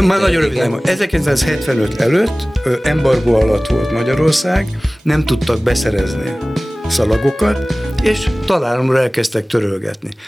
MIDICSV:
0, 0, Header, 1, 7, 480
1, 0, Start_track
1, 0, Tempo, 571429
1, 1189, Time_signature, 4, 2, 24, 8
1, 7128, End_track
2, 0, Start_track
2, 0, Title_t, "Alto saxophone"
2, 0, Program_c, 0, 65
2, 1197, Note_on_c, 0, 71, 88
2, 1519, Note_on_c, 0, 69, 85
2, 1532, Note_off_c, 0, 71, 0
2, 1781, Note_on_c, 0, 67, 70
2, 1794, Note_off_c, 0, 69, 0
2, 1829, Note_on_c, 0, 68, 84
2, 1842, Note_off_c, 0, 67, 0
2, 2146, Note_off_c, 0, 68, 0
2, 2151, Note_on_c, 0, 71, 91
2, 2373, Note_off_c, 0, 71, 0
2, 2391, Note_on_c, 0, 71, 106
2, 2818, Note_on_c, 0, 73, 74
2, 2831, Note_off_c, 0, 71, 0
2, 2871, Note_on_c, 0, 74, 118
2, 2883, Note_off_c, 0, 73, 0
2, 3830, Note_off_c, 0, 74, 0
2, 5036, Note_on_c, 0, 71, 103
2, 5357, Note_on_c, 0, 69, 100
2, 5370, Note_off_c, 0, 71, 0
2, 5675, Note_on_c, 0, 68, 96
2, 5688, Note_off_c, 0, 69, 0
2, 5992, Note_off_c, 0, 68, 0
2, 5997, Note_on_c, 0, 73, 111
2, 6237, Note_on_c, 0, 71, 102
2, 6250, Note_off_c, 0, 73, 0
2, 6650, Note_off_c, 0, 71, 0
2, 6655, Note_on_c, 0, 68, 68
2, 6714, Note_on_c, 0, 69, 96
2, 6726, Note_off_c, 0, 68, 0
2, 7128, Note_off_c, 0, 69, 0
2, 7128, End_track
3, 0, Start_track
3, 0, Title_t, "FM electric piano"
3, 0, Program_c, 1, 5
3, 465, Note_on_c, 1, 61, 81
3, 469, Note_on_c, 1, 64, 71
3, 470, Note_on_c, 1, 68, 73
3, 473, Note_on_c, 1, 70, 77
3, 526, Note_off_c, 1, 70, 0
3, 527, Note_on_c, 1, 71, 90
3, 843, Note_off_c, 1, 61, 0
3, 845, Note_off_c, 1, 64, 0
3, 846, Note_off_c, 1, 68, 0
3, 874, Note_off_c, 1, 71, 0
3, 946, Note_on_c, 1, 61, 64
3, 949, Note_on_c, 1, 64, 59
3, 952, Note_on_c, 1, 68, 59
3, 953, Note_on_c, 1, 71, 81
3, 1136, Note_off_c, 1, 61, 0
3, 1137, Note_off_c, 1, 64, 0
3, 1139, Note_off_c, 1, 68, 0
3, 1139, Note_off_c, 1, 71, 0
3, 1188, Note_on_c, 1, 61, 81
3, 1190, Note_on_c, 1, 62, 73
3, 1191, Note_on_c, 1, 64, 75
3, 1196, Note_on_c, 1, 69, 88
3, 1376, Note_off_c, 1, 61, 0
3, 1378, Note_off_c, 1, 62, 0
3, 1378, Note_off_c, 1, 64, 0
3, 1381, Note_off_c, 1, 69, 0
3, 1427, Note_on_c, 1, 61, 68
3, 1429, Note_on_c, 1, 62, 66
3, 1430, Note_on_c, 1, 64, 63
3, 1433, Note_on_c, 1, 57, 72
3, 2180, Note_off_c, 1, 61, 0
3, 2181, Note_off_c, 1, 62, 0
3, 2182, Note_off_c, 1, 64, 0
3, 2184, Note_off_c, 1, 57, 0
3, 2868, Note_on_c, 1, 61, 62
3, 2870, Note_on_c, 1, 62, 60
3, 2872, Note_on_c, 1, 64, 66
3, 2875, Note_on_c, 1, 69, 72
3, 3057, Note_off_c, 1, 61, 0
3, 3058, Note_off_c, 1, 62, 0
3, 3059, Note_off_c, 1, 64, 0
3, 3060, Note_off_c, 1, 69, 0
3, 3103, Note_on_c, 1, 61, 86
3, 3107, Note_on_c, 1, 62, 71
3, 3108, Note_on_c, 1, 64, 74
3, 3112, Note_on_c, 1, 69, 88
3, 3294, Note_off_c, 1, 61, 0
3, 3296, Note_off_c, 1, 62, 0
3, 3296, Note_off_c, 1, 64, 0
3, 3299, Note_off_c, 1, 69, 0
3, 3345, Note_on_c, 1, 59, 66
3, 3347, Note_on_c, 1, 62, 62
3, 3348, Note_on_c, 1, 64, 67
3, 3350, Note_on_c, 1, 69, 80
3, 4099, Note_off_c, 1, 59, 0
3, 4100, Note_off_c, 1, 62, 0
3, 4101, Note_off_c, 1, 64, 0
3, 4102, Note_off_c, 1, 69, 0
3, 4788, Note_on_c, 1, 61, 75
3, 4792, Note_on_c, 1, 62, 70
3, 4792, Note_on_c, 1, 64, 76
3, 4796, Note_on_c, 1, 68, 84
3, 4977, Note_off_c, 1, 61, 0
3, 4978, Note_off_c, 1, 62, 0
3, 4979, Note_off_c, 1, 64, 0
3, 4981, Note_off_c, 1, 68, 0
3, 5028, Note_on_c, 1, 59, 82
3, 5030, Note_on_c, 1, 61, 77
3, 5033, Note_on_c, 1, 64, 78
3, 5036, Note_on_c, 1, 68, 84
3, 5217, Note_off_c, 1, 59, 0
3, 5218, Note_off_c, 1, 61, 0
3, 5219, Note_off_c, 1, 64, 0
3, 5220, Note_off_c, 1, 68, 0
3, 5269, Note_on_c, 1, 59, 66
3, 5270, Note_on_c, 1, 61, 67
3, 5273, Note_on_c, 1, 64, 65
3, 5274, Note_on_c, 1, 80, 79
3, 6021, Note_off_c, 1, 59, 0
3, 6022, Note_off_c, 1, 61, 0
3, 6023, Note_off_c, 1, 64, 0
3, 6024, Note_off_c, 1, 80, 0
3, 6706, Note_on_c, 1, 57, 69
3, 6708, Note_on_c, 1, 61, 70
3, 6712, Note_on_c, 1, 64, 67
3, 6713, Note_on_c, 1, 80, 87
3, 7092, Note_off_c, 1, 57, 0
3, 7093, Note_off_c, 1, 61, 0
3, 7095, Note_off_c, 1, 64, 0
3, 7095, Note_off_c, 1, 80, 0
3, 7128, End_track
4, 0, Start_track
4, 0, Title_t, "Clean electric guitar"
4, 0, Program_c, 2, 27
4, 113, Note_on_c, 2, 56, 65
4, 208, Note_off_c, 2, 56, 0
4, 352, Note_on_c, 2, 56, 61
4, 447, Note_off_c, 2, 56, 0
4, 474, Note_on_c, 2, 59, 68
4, 569, Note_off_c, 2, 59, 0
4, 712, Note_on_c, 2, 61, 75
4, 808, Note_off_c, 2, 61, 0
4, 1073, Note_on_c, 2, 64, 54
4, 1168, Note_off_c, 2, 64, 0
4, 1189, Note_on_c, 2, 59, 88
4, 1286, Note_off_c, 2, 59, 0
4, 1432, Note_on_c, 2, 62, 80
4, 1528, Note_off_c, 2, 62, 0
4, 1909, Note_on_c, 2, 64, 70
4, 2006, Note_off_c, 2, 64, 0
4, 2388, Note_on_c, 2, 62, 91
4, 2485, Note_off_c, 2, 62, 0
4, 2507, Note_on_c, 2, 64, 73
4, 2605, Note_off_c, 2, 64, 0
4, 2750, Note_on_c, 2, 62, 79
4, 2846, Note_off_c, 2, 62, 0
4, 2868, Note_on_c, 2, 59, 96
4, 2965, Note_off_c, 2, 59, 0
4, 3107, Note_on_c, 2, 59, 91
4, 3205, Note_off_c, 2, 59, 0
4, 3347, Note_on_c, 2, 62, 86
4, 3445, Note_off_c, 2, 62, 0
4, 3826, Note_on_c, 2, 64, 72
4, 3924, Note_off_c, 2, 64, 0
4, 4304, Note_on_c, 2, 62, 85
4, 4403, Note_off_c, 2, 62, 0
4, 4428, Note_on_c, 2, 64, 75
4, 4525, Note_off_c, 2, 64, 0
4, 4788, Note_on_c, 2, 59, 97
4, 4885, Note_off_c, 2, 59, 0
4, 4907, Note_on_c, 2, 62, 64
4, 5005, Note_off_c, 2, 62, 0
4, 5028, Note_on_c, 2, 59, 97
4, 5125, Note_off_c, 2, 59, 0
4, 5267, Note_on_c, 2, 61, 82
4, 5365, Note_off_c, 2, 61, 0
4, 5748, Note_on_c, 2, 64, 71
4, 5845, Note_off_c, 2, 64, 0
4, 6227, Note_on_c, 2, 61, 89
4, 6325, Note_off_c, 2, 61, 0
4, 6345, Note_on_c, 2, 64, 73
4, 6443, Note_off_c, 2, 64, 0
4, 6585, Note_on_c, 2, 61, 74
4, 6684, Note_off_c, 2, 61, 0
4, 6706, Note_on_c, 2, 59, 97
4, 6804, Note_off_c, 2, 59, 0
4, 6945, Note_on_c, 2, 59, 93
4, 7044, Note_off_c, 2, 59, 0
4, 7128, End_track
5, 0, Start_track
5, 0, Title_t, "Analog synth bass"
5, 0, Program_c, 3, 38
5, 349, Note_on_c, 3, 37, 93
5, 445, Note_off_c, 3, 37, 0
5, 470, Note_on_c, 3, 49, 94
5, 661, Note_off_c, 3, 49, 0
5, 710, Note_on_c, 3, 49, 93
5, 805, Note_off_c, 3, 49, 0
5, 951, Note_on_c, 3, 42, 80
5, 1046, Note_off_c, 3, 42, 0
5, 1071, Note_on_c, 3, 34, 82
5, 1166, Note_off_c, 3, 34, 0
5, 1191, Note_on_c, 3, 35, 113
5, 1382, Note_off_c, 3, 35, 0
5, 1548, Note_on_c, 3, 35, 81
5, 1644, Note_off_c, 3, 35, 0
5, 1908, Note_on_c, 3, 38, 96
5, 2100, Note_off_c, 3, 38, 0
5, 2388, Note_on_c, 3, 35, 90
5, 2580, Note_off_c, 3, 35, 0
5, 2629, Note_on_c, 3, 33, 99
5, 2820, Note_off_c, 3, 33, 0
5, 2868, Note_on_c, 3, 34, 82
5, 3060, Note_off_c, 3, 34, 0
5, 3110, Note_on_c, 3, 35, 102
5, 3301, Note_off_c, 3, 35, 0
5, 3469, Note_on_c, 3, 35, 80
5, 3565, Note_off_c, 3, 35, 0
5, 3830, Note_on_c, 3, 33, 96
5, 4021, Note_off_c, 3, 33, 0
5, 4310, Note_on_c, 3, 35, 84
5, 4550, Note_on_c, 3, 40, 102
5, 4562, Note_off_c, 3, 35, 0
5, 4741, Note_off_c, 3, 40, 0
5, 4789, Note_on_c, 3, 36, 94
5, 4980, Note_off_c, 3, 36, 0
5, 5029, Note_on_c, 3, 37, 113
5, 5220, Note_off_c, 3, 37, 0
5, 5391, Note_on_c, 3, 37, 90
5, 5486, Note_off_c, 3, 37, 0
5, 5751, Note_on_c, 3, 40, 86
5, 5942, Note_off_c, 3, 40, 0
5, 6230, Note_on_c, 3, 37, 102
5, 6421, Note_off_c, 3, 37, 0
5, 6470, Note_on_c, 3, 35, 101
5, 6708, Note_on_c, 3, 30, 100
5, 6720, Note_off_c, 3, 35, 0
5, 6900, Note_off_c, 3, 30, 0
5, 6949, Note_on_c, 3, 30, 112
5, 7128, Note_off_c, 3, 30, 0
5, 7128, End_track
6, 0, Start_track
6, 0, Title_t, "Muted clean electric guitar strokes"
6, 234, Note_on_c, 9, 29, 42
6, 318, Note_off_c, 9, 29, 0
6, 832, Note_on_c, 9, 29, 42
6, 916, Note_off_c, 9, 29, 0
6, 1552, Note_on_c, 9, 29, 43
6, 1636, Note_off_c, 9, 29, 0
6, 2149, Note_on_c, 9, 29, 45
6, 2233, Note_off_c, 9, 29, 0
6, 2630, Note_on_c, 9, 29, 42
6, 2714, Note_off_c, 9, 29, 0
6, 3467, Note_on_c, 9, 29, 47
6, 3551, Note_off_c, 9, 29, 0
6, 4066, Note_on_c, 9, 29, 47
6, 4150, Note_off_c, 9, 29, 0
6, 4546, Note_on_c, 9, 29, 45
6, 4630, Note_off_c, 9, 29, 0
6, 5388, Note_on_c, 9, 29, 48
6, 5472, Note_off_c, 9, 29, 0
6, 5987, Note_on_c, 9, 29, 48
6, 6071, Note_off_c, 9, 29, 0
6, 6467, Note_on_c, 9, 29, 44
6, 6551, Note_off_c, 9, 29, 0
6, 7128, End_track
7, 0, Start_track
7, 0, Title_t, "Drums"
7, 108, Note_on_c, 9, 42, 55
7, 192, Note_off_c, 9, 42, 0
7, 226, Note_on_c, 9, 42, 83
7, 230, Note_on_c, 9, 36, 97
7, 310, Note_off_c, 9, 42, 0
7, 314, Note_off_c, 9, 36, 0
7, 352, Note_on_c, 9, 42, 50
7, 436, Note_off_c, 9, 42, 0
7, 466, Note_on_c, 9, 42, 66
7, 550, Note_off_c, 9, 42, 0
7, 592, Note_on_c, 9, 42, 45
7, 676, Note_off_c, 9, 42, 0
7, 713, Note_on_c, 9, 38, 92
7, 797, Note_off_c, 9, 38, 0
7, 831, Note_on_c, 9, 42, 54
7, 915, Note_off_c, 9, 42, 0
7, 950, Note_on_c, 9, 36, 80
7, 950, Note_on_c, 9, 46, 61
7, 1034, Note_off_c, 9, 36, 0
7, 1034, Note_off_c, 9, 46, 0
7, 1072, Note_on_c, 9, 42, 56
7, 1156, Note_off_c, 9, 42, 0
7, 1190, Note_on_c, 9, 36, 113
7, 1191, Note_on_c, 9, 49, 99
7, 1274, Note_off_c, 9, 36, 0
7, 1275, Note_off_c, 9, 49, 0
7, 1312, Note_on_c, 9, 42, 50
7, 1396, Note_off_c, 9, 42, 0
7, 1435, Note_on_c, 9, 42, 78
7, 1519, Note_off_c, 9, 42, 0
7, 1550, Note_on_c, 9, 42, 54
7, 1634, Note_off_c, 9, 42, 0
7, 1672, Note_on_c, 9, 54, 86
7, 1678, Note_on_c, 9, 38, 127
7, 1756, Note_off_c, 9, 54, 0
7, 1762, Note_off_c, 9, 38, 0
7, 1796, Note_on_c, 9, 42, 54
7, 1880, Note_off_c, 9, 42, 0
7, 1909, Note_on_c, 9, 46, 80
7, 1993, Note_off_c, 9, 46, 0
7, 2029, Note_on_c, 9, 42, 54
7, 2113, Note_off_c, 9, 42, 0
7, 2150, Note_on_c, 9, 42, 77
7, 2151, Note_on_c, 9, 36, 109
7, 2234, Note_off_c, 9, 42, 0
7, 2235, Note_off_c, 9, 36, 0
7, 2275, Note_on_c, 9, 42, 50
7, 2359, Note_off_c, 9, 42, 0
7, 2389, Note_on_c, 9, 42, 63
7, 2473, Note_off_c, 9, 42, 0
7, 2512, Note_on_c, 9, 42, 42
7, 2596, Note_off_c, 9, 42, 0
7, 2624, Note_on_c, 9, 54, 89
7, 2632, Note_on_c, 9, 38, 108
7, 2708, Note_off_c, 9, 54, 0
7, 2716, Note_off_c, 9, 38, 0
7, 2748, Note_on_c, 9, 42, 60
7, 2832, Note_off_c, 9, 42, 0
7, 2866, Note_on_c, 9, 42, 66
7, 2868, Note_on_c, 9, 36, 92
7, 2950, Note_off_c, 9, 42, 0
7, 2952, Note_off_c, 9, 36, 0
7, 2986, Note_on_c, 9, 42, 57
7, 3070, Note_off_c, 9, 42, 0
7, 3107, Note_on_c, 9, 42, 93
7, 3109, Note_on_c, 9, 36, 113
7, 3191, Note_off_c, 9, 42, 0
7, 3193, Note_off_c, 9, 36, 0
7, 3228, Note_on_c, 9, 42, 45
7, 3312, Note_off_c, 9, 42, 0
7, 3349, Note_on_c, 9, 42, 69
7, 3433, Note_off_c, 9, 42, 0
7, 3468, Note_on_c, 9, 42, 54
7, 3552, Note_off_c, 9, 42, 0
7, 3591, Note_on_c, 9, 54, 103
7, 3594, Note_on_c, 9, 38, 110
7, 3675, Note_off_c, 9, 54, 0
7, 3678, Note_off_c, 9, 38, 0
7, 3713, Note_on_c, 9, 42, 59
7, 3797, Note_off_c, 9, 42, 0
7, 3827, Note_on_c, 9, 46, 88
7, 3829, Note_on_c, 9, 36, 104
7, 3911, Note_off_c, 9, 46, 0
7, 3913, Note_off_c, 9, 36, 0
7, 3947, Note_on_c, 9, 42, 56
7, 4031, Note_off_c, 9, 42, 0
7, 4066, Note_on_c, 9, 42, 84
7, 4070, Note_on_c, 9, 36, 116
7, 4150, Note_off_c, 9, 42, 0
7, 4154, Note_off_c, 9, 36, 0
7, 4192, Note_on_c, 9, 42, 51
7, 4276, Note_off_c, 9, 42, 0
7, 4306, Note_on_c, 9, 42, 66
7, 4390, Note_off_c, 9, 42, 0
7, 4429, Note_on_c, 9, 42, 50
7, 4513, Note_off_c, 9, 42, 0
7, 4545, Note_on_c, 9, 54, 86
7, 4552, Note_on_c, 9, 38, 105
7, 4629, Note_off_c, 9, 54, 0
7, 4636, Note_off_c, 9, 38, 0
7, 4669, Note_on_c, 9, 42, 58
7, 4753, Note_off_c, 9, 42, 0
7, 4784, Note_on_c, 9, 42, 65
7, 4789, Note_on_c, 9, 36, 77
7, 4868, Note_off_c, 9, 42, 0
7, 4873, Note_off_c, 9, 36, 0
7, 4908, Note_on_c, 9, 42, 53
7, 4992, Note_off_c, 9, 42, 0
7, 5027, Note_on_c, 9, 42, 94
7, 5028, Note_on_c, 9, 36, 105
7, 5111, Note_off_c, 9, 42, 0
7, 5112, Note_off_c, 9, 36, 0
7, 5147, Note_on_c, 9, 42, 49
7, 5231, Note_off_c, 9, 42, 0
7, 5269, Note_on_c, 9, 42, 69
7, 5353, Note_off_c, 9, 42, 0
7, 5384, Note_on_c, 9, 42, 54
7, 5468, Note_off_c, 9, 42, 0
7, 5511, Note_on_c, 9, 54, 88
7, 5514, Note_on_c, 9, 38, 115
7, 5595, Note_off_c, 9, 54, 0
7, 5598, Note_off_c, 9, 38, 0
7, 5630, Note_on_c, 9, 42, 54
7, 5714, Note_off_c, 9, 42, 0
7, 5745, Note_on_c, 9, 46, 74
7, 5829, Note_off_c, 9, 46, 0
7, 5864, Note_on_c, 9, 42, 51
7, 5948, Note_off_c, 9, 42, 0
7, 5984, Note_on_c, 9, 42, 95
7, 5988, Note_on_c, 9, 36, 103
7, 6068, Note_off_c, 9, 42, 0
7, 6072, Note_off_c, 9, 36, 0
7, 6110, Note_on_c, 9, 42, 50
7, 6194, Note_off_c, 9, 42, 0
7, 6225, Note_on_c, 9, 42, 57
7, 6309, Note_off_c, 9, 42, 0
7, 6348, Note_on_c, 9, 42, 50
7, 6432, Note_off_c, 9, 42, 0
7, 6460, Note_on_c, 9, 54, 83
7, 6470, Note_on_c, 9, 38, 106
7, 6544, Note_off_c, 9, 54, 0
7, 6554, Note_off_c, 9, 38, 0
7, 6588, Note_on_c, 9, 42, 62
7, 6672, Note_off_c, 9, 42, 0
7, 6705, Note_on_c, 9, 42, 61
7, 6707, Note_on_c, 9, 36, 93
7, 6789, Note_off_c, 9, 42, 0
7, 6791, Note_off_c, 9, 36, 0
7, 6827, Note_on_c, 9, 42, 56
7, 6911, Note_off_c, 9, 42, 0
7, 6947, Note_on_c, 9, 36, 118
7, 6953, Note_on_c, 9, 38, 63
7, 7031, Note_off_c, 9, 36, 0
7, 7037, Note_off_c, 9, 38, 0
7, 7071, Note_on_c, 9, 38, 49
7, 7128, Note_off_c, 9, 38, 0
7, 7128, End_track
0, 0, End_of_file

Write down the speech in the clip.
Már nagyon röviden. 1975 előtt embargó alatt volt Magyarország, nem tudtak beszerezni szalagokat, és találomra elkezdtek törölgetni.